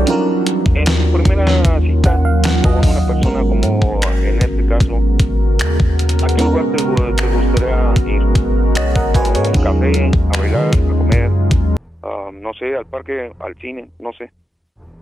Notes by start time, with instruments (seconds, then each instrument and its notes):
Already playing: fm electric piano A4 D5
0.06 ambient pad D#3 F#3 A#3 C#4 F4, fm electric piano F3 C#4 D#4 F4, closed hi-hat
0.10 fm electric piano F#3 A#4
0.47 closed hi-hat
0.66 808-style bass D#2, kick
0.86 snare, closed hi-hat
1.25 808-style bass D#2, kick, closed hi-hat
1.47 snare
1.65 808-style bass D#2, kick, closed hi-hat
2.04 808-style bass D#2, fm electric piano F#5, kick, closed hi-hat
2.25 fm electric piano F5
2.44 fm electric piano F#5, snare, closed hi-hat
2.64 808-style bass D#2, fm electric piano D#5, kick
2.83 kick, open hi-hat
3.04 808-style bass C#2
3.21 808-style bass G#1, ambient pad C#3 G#3 B3 F#4 A#4, fm electric piano G#3 B3 C#4 F#4, kick, closed hi-hat
3.26 fm electric piano A#4
3.63 808-style bass G#2, closed hi-hat
3.82 808-style bass G#1, kick
4.02 finger snap, closed hi-hat
4.41 808-style bass G#1, kick, closed hi-hat
4.80 808-style bass G#1, kick, closed hi-hat
5.20 808-style bass G#1, kick, closed hi-hat
5.59 808-style bass D#2, finger snap, closed hi-hat
5.80 808-style bass D#2, kick
5.99 closed hi-hat
6.09 closed hi-hat
6.19 closed hi-hat
6.29 closed hi-hat
6.37 fm electric piano G#3 B3 C#4 F#4, closed hi-hat
6.42 fm electric piano A#4
6.78 closed hi-hat
6.97 808-style bass G#1, kick
7.18 finger snap, closed hi-hat
7.57 808-style bass G#1, kick, closed hi-hat
7.96 808-style bass G#1, kick, closed hi-hat
8.35 808-style bass G#1, kick, closed hi-hat
8.75 808-style bass B1, fm electric piano C#5 D#5 F#5, finger snap, closed hi-hat
8.96 808-style bass G#1, fm electric piano A#4 D#5 F#5, kick
9.14 fm electric piano F#4 B4 G#5, kick, closed hi-hat
9.25 closed hi-hat
9.35 808-style bass G#2, fm electric piano G#4 C#5, closed hi-hat
9.45 closed hi-hat
9.53 808-style bass D#2, fm electric piano F3 C#4 D#4 F4, ambient pad F#3 D#4 F4, kick, closed hi-hat
9.57 fm electric piano F#3 G#4
9.94 closed hi-hat
10.13 808-style bass D#2, kick
10.33 finger snap, closed hi-hat
10.53 808-style bass D#3
10.73 808-style bass D#2, kick, closed hi-hat
11.12 808-style bass F#2, kick, closed hi-hat
11.51 808-style bass D#2, kick, closed hi-hat